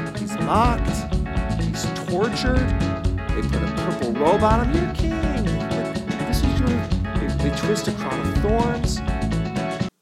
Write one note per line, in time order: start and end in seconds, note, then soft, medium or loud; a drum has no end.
0.06 closed hi-hat soft
0.06 shekere soft
0.15 0.28 G#3 medium
0.15 closed hi-hat medium
0.15 high conga medium
0.15 claves medium
0.15 shekere medium
0.29 0.39 A3 soft
0.29 0.41 C#4 soft
0.29 0.40 G#4 medium
0.39 0.51 E3 medium
0.39 0.56 E3 medium
0.39 0.56 A3 medium
0.39 0.56 G#4 medium
0.39 closed hi-hat soft
0.39 high conga medium
0.39 low conga medium
0.39 claves medium
0.39 shekere soft
0.54 0.62 F#2 medium
0.54 closed hi-hat soft
0.63 0.84 D2 medium
0.63 0.76 C#3 medium
0.63 0.78 F#3 medium
0.63 0.78 A3 medium
0.63 0.77 C#4 medium
0.63 0.76 F#4 medium
0.63 kick medium
0.63 closed hi-hat medium
0.63 shekere medium
0.77 0.87 A3 soft
0.77 0.87 C#4 soft
0.77 0.88 F#4 medium
0.77 kick medium
0.77 claves medium
0.88 0.99 D2 medium
0.88 1.00 E3 medium
0.88 1.04 F#3 medium
0.88 1.04 A3 medium
0.88 1.04 C#4 medium
0.88 1.04 F#4 medium
0.88 snare medium
0.88 closed hi-hat soft
0.88 high conga medium
0.88 low conga medium
0.88 shekere medium
1.03 shekere soft
1.12 1.24 D2 medium
1.12 1.24 F#3 medium
1.12 kick medium
1.12 closed hi-hat medium
1.12 shekere medium
1.26 1.35 A3 soft
1.26 1.36 C#4 medium
1.26 1.36 F#4 medium
1.26 claves medium
1.35 1.48 F#3 medium
1.35 1.52 F#3 medium
1.35 1.52 A3 medium
1.35 1.52 C#4 medium
1.35 1.52 F#4 medium
1.35 muted fingered electric bass stroke soft
1.35 kick medium
1.35 closed hi-hat soft
1.35 low conga medium
1.35 shekere soft
1.49 1.69 A1 medium
1.49 closed hi-hat soft
1.49 high conga medium
1.49 shekere medium
1.59 1.72 E3 medium
1.59 snare soft
1.59 closed hi-hat medium
1.59 claves medium
1.59 shekere medium
1.73 1.83 A3 soft
1.73 1.84 C#4 soft
1.73 1.84 F#4 medium
1.73 high conga medium
1.73 shekere medium
1.84 1.96 E3 medium
1.84 2.00 F#3 medium
1.84 2.01 C#4 medium
1.84 2.01 F#4 medium
1.84 muted clean electric guitar stroke medium
1.84 closed hi-hat soft
1.84 high conga medium
1.84 shekere medium
1.98 closed hi-hat soft
1.98 shekere soft
2.08 2.21 F#3 medium
2.08 closed hi-hat medium
2.08 high conga medium
2.08 claves medium
2.08 shekere medium
2.21 2.31 A3 soft
2.21 2.32 C#4 soft
2.21 2.32 F#4 medium
2.21 snare medium
2.32 2.46 D3 medium
2.32 2.48 F#3 medium
2.32 2.48 A3 medium
2.32 2.49 C#4 medium
2.32 2.49 F#4 medium
2.32 closed hi-hat soft
2.32 high conga medium
2.32 low conga medium
2.32 claves medium
2.32 shekere soft
2.46 2.55 D2 medium
2.46 kick medium
2.56 2.76 F#2 medium
2.56 2.69 C#3 medium
2.56 2.70 A3 medium
2.56 2.69 C#4 medium
2.56 2.69 G#4 medium
2.56 muted clean electric guitar stroke medium
2.56 kick medium
2.56 closed hi-hat medium
2.56 shekere medium
2.69 2.79 A3 soft
2.69 2.79 C#4 soft
2.69 2.79 G#4 soft
2.69 kick medium
2.69 claves medium
2.80 2.92 F#2 medium
2.80 2.96 E3 medium
2.80 2.94 E3 medium
2.80 2.96 A3 medium
2.80 2.96 C#4 medium
2.80 2.97 G#4 medium
2.80 snare medium
2.80 closed hi-hat soft
2.80 high conga medium
2.80 shekere medium
2.95 shekere soft
3.04 3.16 F#2 medium
3.04 3.18 F#3 medium
3.04 kick medium
3.04 closed hi-hat medium
3.04 shekere medium
3.18 3.28 A3 soft
3.18 3.28 C#4 soft
3.18 3.28 G#4 medium
3.18 claves medium
3.28 3.45 E3 medium
3.28 3.45 C#4 medium
3.28 3.45 G#4 medium
3.28 muted clean electric guitar stroke medium
3.28 muted fingered electric bass stroke soft
3.28 kick medium
3.28 closed hi-hat soft
3.28 low conga medium
3.28 shekere soft
3.42 3.62 C#2 medium
3.42 closed hi-hat soft
3.42 high conga medium
3.42 shekere medium
3.52 3.66 E3 medium
3.52 3.68 A3 medium
3.52 3.68 C#4 medium
3.52 3.68 E4 medium
3.52 3.68 G#4 medium
3.52 closed hi-hat medium
3.52 claves medium
3.52 shekere medium
3.67 3.76 A3 soft
3.67 3.77 C#4 medium
3.67 3.78 G#4 medium
3.67 high conga medium
3.67 shekere medium
3.76 3.93 E3 medium
3.76 3.90 E3 medium
3.76 3.99 A3 medium
3.76 3.93 A3 medium
3.76 3.99 C#4 medium
3.76 3.94 C#4 medium
3.76 3.99 E4 medium
3.76 3.99 G#4 medium
3.76 3.94 G#4 medium
3.76 snare soft
3.76 closed hi-hat soft
3.76 high conga medium
3.76 shekere medium
3.91 snare soft
3.91 closed hi-hat soft
3.91 shekere soft
4.01 4.14 G#3 medium
4.01 closed hi-hat medium
4.01 high conga medium
4.01 claves medium
4.01 shekere medium
4.15 4.22 A3 medium
4.15 4.25 A3 soft
4.15 4.22 C#4 medium
4.15 4.25 C#4 soft
4.15 4.22 E4 medium
4.15 4.26 G#4 medium
4.15 4.22 G#4 medium
4.25 4.41 E3 medium
4.25 4.39 E3 medium
4.25 4.50 A3 medium
4.25 4.42 A3 medium
4.25 4.50 C#4 medium
4.25 4.42 C#4 medium
4.25 4.50 E4 medium
4.25 4.50 G#4 medium
4.25 4.42 G#4 medium
4.25 closed hi-hat soft
4.25 high conga medium
4.25 low conga medium
4.25 claves medium
4.25 shekere soft
4.39 4.48 F#2 medium
4.39 closed hi-hat soft
4.50 4.70 D2 loud
4.50 4.63 C#3 medium
4.50 4.64 F#3 medium
4.50 4.64 A3 medium
4.50 4.63 C#4 medium
4.50 4.62 F#4 medium
4.50 kick medium
4.50 snare soft
4.50 closed hi-hat medium
4.50 shekere medium
4.63 4.73 A3 soft
4.63 4.73 C#4 soft
4.63 4.74 F#4 medium
4.63 kick medium
4.63 claves medium
4.73 4.84 D2 medium
4.73 4.87 E3 medium
4.73 4.90 F#3 medium
4.73 4.90 A3 medium
4.73 4.90 C#4 medium
4.73 4.90 F#4 medium
4.73 snare medium
4.73 closed hi-hat soft
4.73 high conga medium
4.73 shekere medium
4.88 shekere soft
4.98 5.10 D2 medium
4.98 5.11 F#3 medium
4.98 kick medium
4.98 closed hi-hat medium
4.98 shekere medium
5.11 5.21 A3 soft
5.11 5.22 C#4 soft
5.11 5.22 F#4 medium
5.11 high conga medium
5.11 claves medium
5.22 5.38 F#3 medium
5.22 5.36 F#3 medium
5.22 5.38 A3 medium
5.22 5.38 C#4 medium
5.22 5.38 F#4 medium
5.22 muted fingered electric bass stroke soft
5.22 kick medium
5.22 closed hi-hat medium
5.22 low conga medium
5.22 shekere soft
5.36 5.55 A1 medium
5.36 closed hi-hat medium
5.36 high conga medium
5.36 shekere medium
5.46 5.59 E3 medium
5.46 5.62 A3 medium
5.46 5.62 C#4 medium
5.46 5.62 E4 medium
5.46 5.62 F#4 medium
5.46 snare soft
5.46 closed hi-hat medium
5.46 claves medium
5.46 shekere medium
5.60 5.70 A3 soft
5.60 5.71 C#4 soft
5.60 5.71 F#4 medium
5.60 high conga medium
5.60 shekere medium
5.70 5.83 E3 medium
5.70 5.86 F#3 medium
5.70 5.92 A3 medium
5.70 5.87 A3 medium
5.70 5.92 C#4 medium
5.70 5.87 C#4 medium
5.70 5.92 E4 medium
5.70 5.92 F#4 medium
5.70 muted clean electric guitar stroke medium
5.70 snare soft
5.70 closed hi-hat soft
5.70 high conga medium
5.70 shekere medium
5.84 closed hi-hat soft
5.84 shekere soft
5.94 6.08 F#3 medium
5.94 closed hi-hat medium
5.94 high conga medium
5.94 claves medium
5.94 shekere medium
6.07 6.14 A3 medium
6.07 6.19 A3 soft
6.07 6.14 C#4 medium
6.07 6.20 C#4 medium
6.07 6.14 E4 medium
6.07 6.14 F#4 medium
6.07 6.19 F#4 medium
6.07 snare medium
6.18 6.32 D3 medium
6.18 6.35 F#3 medium
6.18 6.43 A3 medium
6.18 6.35 A3 medium
6.18 6.43 C#4 medium
6.18 6.35 C#4 medium
6.18 6.43 E4 medium
6.18 6.43 F#4 medium
6.18 6.35 F#4 medium
6.18 closed hi-hat soft
6.18 low conga medium
6.18 claves medium
6.18 shekere soft
6.33 6.41 D2 medium
6.33 kick medium
6.33 snare soft
6.43 6.63 F#2 loud
6.43 6.57 C#3 medium
6.43 6.57 E3 medium
6.43 6.57 A3 medium
6.43 6.57 C#4 medium
6.43 6.56 G#4 medium
6.43 kick medium
6.43 snare soft
6.43 closed hi-hat medium
6.43 shekere medium
6.56 6.67 A3 soft
6.56 6.67 C#4 soft
6.56 6.67 G#4 soft
6.56 kick medium
6.56 claves medium
6.67 6.78 F#2 medium
6.67 6.83 E3 medium
6.67 6.80 E3 medium
6.67 6.83 A3 medium
6.67 6.83 C#4 medium
6.67 6.84 G#4 medium
6.67 snare medium
6.67 closed hi-hat soft
6.67 high conga medium
6.67 low conga medium
6.67 shekere medium
6.80 snare soft
6.80 shekere soft
6.91 7.02 F#2 medium
6.91 7.04 F#3 medium
6.91 kick medium
6.91 snare soft
6.91 closed hi-hat medium
6.91 shekere medium
7.04 7.15 A3 medium
7.04 7.15 C#4 soft
7.04 7.15 G#4 medium
7.04 high conga medium
7.04 claves medium
7.15 7.31 E3 medium
7.15 7.28 F#3 medium
7.15 7.31 A3 medium
7.15 7.32 C#4 medium
7.15 muted fingered electric bass stroke soft
7.15 kick medium
7.15 closed hi-hat soft
7.15 low conga medium
7.15 shekere soft
7.28 7.48 C#2 medium
7.28 closed hi-hat soft
7.28 high conga medium
7.28 shekere medium
7.39 7.52 E3 medium
7.39 7.54 A3 medium
7.39 7.54 C#4 medium
7.39 7.54 E4 medium
7.39 7.55 G#4 medium
7.39 closed hi-hat medium
7.39 claves medium
7.39 shekere medium
7.52 7.63 A3 soft
7.52 7.63 C#4 medium
7.52 7.63 G#4 medium
7.52 shekere medium
7.63 7.76 E3 medium
7.63 7.79 E3 medium
7.63 7.85 A3 medium
7.63 7.79 A3 medium
7.63 7.85 C#4 medium
7.63 7.79 C#4 medium
7.63 7.85 E4 medium
7.63 7.85 G#4 medium
7.63 7.80 G#4 medium
7.63 snare soft
7.63 closed hi-hat soft
7.63 high conga medium
7.63 shekere medium
7.77 snare soft
7.77 closed hi-hat soft
7.77 shekere soft
7.87 8.00 G#3 medium
7.87 snare soft
7.87 closed hi-hat medium
7.87 high conga medium
7.87 claves medium
7.87 shekere medium
8.00 8.07 A3 medium
8.00 8.11 A3 soft
8.00 8.07 C#4 medium
8.00 8.11 C#4 medium
8.00 8.07 E4 medium
8.00 8.07 G#4 medium
8.00 8.11 G#4 medium
8.10 8.27 E3 medium
8.10 8.24 E3 medium
8.10 8.35 A3 medium
8.10 8.27 A3 medium
8.10 8.35 C#4 medium
8.10 8.28 C#4 medium
8.10 8.35 E4 medium
8.10 8.35 G#4 medium
8.10 8.28 G#4 medium
8.10 closed hi-hat medium
8.10 low conga medium
8.10 claves medium
8.10 shekere soft
8.24 8.33 F#2 medium
8.24 closed hi-hat medium
8.35 8.55 D2 loud
8.35 8.48 C#3 medium
8.35 8.49 C#4 medium
8.35 8.47 F#4 medium
8.35 muted clean electric guitar stroke medium
8.35 kick medium
8.35 closed hi-hat medium
8.35 shekere medium
8.48 8.59 C#4 soft
8.48 8.60 F#4 medium
8.48 kick medium
8.48 claves medium
8.59 8.71 D2 medium
8.59 8.72 E3 medium
8.59 8.75 A3 medium
8.59 8.76 C#4 medium
8.59 8.76 F#4 medium
8.59 snare medium
8.59 closed hi-hat medium
8.59 high conga medium
8.59 shekere medium
8.74 snare soft
8.74 shekere soft
8.84 8.95 D2 medium
8.84 8.96 F#3 medium
8.84 kick medium
8.84 closed hi-hat medium
8.84 shekere medium
8.96 9.07 C#4 soft
8.96 9.07 F#4 medium
8.96 high conga medium
8.96 claves medium
9.07 9.20 F#3 medium
9.07 9.23 A3 medium
9.07 9.23 C#4 medium
9.07 9.24 F#4 medium
9.07 muted fingered electric bass stroke soft
9.07 kick medium
9.07 closed hi-hat medium
9.07 low conga medium
9.07 shekere soft
9.21 9.41 A1 medium
9.21 closed hi-hat medium
9.21 high conga medium
9.21 shekere medium
9.31 9.45 E3 medium
9.31 9.47 A3 medium
9.31 9.47 C#4 medium
9.31 9.47 E4 medium
9.31 9.47 F#4 medium
9.31 closed hi-hat medium
9.31 claves medium
9.31 shekere medium
9.45 9.56 F#4 medium
9.45 muted clean electric guitar stroke soft
9.45 high conga medium
9.45 shekere medium
9.55 9.69 E3 medium
9.55 9.77 A3 medium
9.55 9.72 A3 medium
9.55 9.77 C#4 medium
9.55 9.72 C#4 medium
9.55 9.77 E4 medium
9.55 9.77 F#4 medium
9.55 9.72 F#4 medium
9.55 9.78 C#5 medium
9.55 snare soft
9.55 closed hi-hat soft
9.55 high conga medium
9.55 shekere medium
9.69 snare soft
9.69 closed hi-hat soft
9.69 shekere soft
9.79 9.89 F#3 medium
9.79 9.89 E5 medium
9.79 snare medium
9.79 high conga medium
9.79 claves medium
9.79 shekere medium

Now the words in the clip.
he's mocked, he's tortured. They put a purple robe on him. You're king. I'm like, this is your. They, they twist a crown of thorns